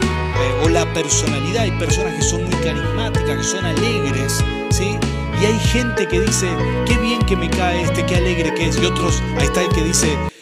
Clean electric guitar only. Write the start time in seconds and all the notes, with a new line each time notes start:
0.02 D#4
0.33 C#4
0.64 E4
1.27 G#4
1.59 E4
1.90 G#5
2.52 E4
2.84 D#4
3.15 E4
3.77 G#4
4.08 E4
4.40 G#4
5.02 E4
5.33 D#4
5.64 D#4
6.27 F#4
6.58 D#4
6.90 F#4
7.52 D#4
7.83 C#4
8.14 D#4
8.77 F#4
9.08 D#4
9.39 F#4
10.02 D#4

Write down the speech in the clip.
Eh, o la personalidad, hay personas que son muy carismáticas, que son alegres, ¿sí? Y hay gente que dice, qué bien que me cae este, qué alegre que es. Y otros, ahí está el que dice,